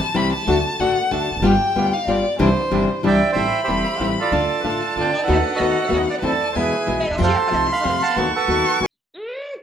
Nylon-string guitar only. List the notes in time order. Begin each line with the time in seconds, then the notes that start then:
0.14 C3 E3 G3 C4 E4
0.47 D3 A3 D4 F#4
0.80 D3 A3 D4 F#4
1.11 D3 A3 D4 F#4
1.42 G3 B3 F4
1.76 G3 B3 F4
2.08 G3 B3 F4
2.39 C3 E3 G3 D4 E4
2.71 C3 E3 G3 D4 E4
3.03 C3 E3 G3 D4 E4
3.35 E3 G3 C4 E4
3.68 E3 G3 C4 E4
4.00 E3 G3 C4 E4
4.32 D3 A3 D4 F4
4.63 D3 A3 D4 F4
4.97 D3 A3 D4 F4
5.27 D#3 A3 B3 F#4
5.59 D#3 A3 B3 F#4
5.89 D#3 A3 B3 F#4
6.22 E3 A3 C4 E4
6.56 B2 E3 G#3 B3 E4
6.86 B2 E3 G#3 B3 E4
7.18 C3 F3 A3 C4 F4
7.50 C3 F3 A3 C4 F4
7.83 C3 F3 A3 C4 F4
8.17 D#3 A3 B3 F#4
8.48 D#3 A3 B3 F#4
8.80 D#3 A3 B3 F#4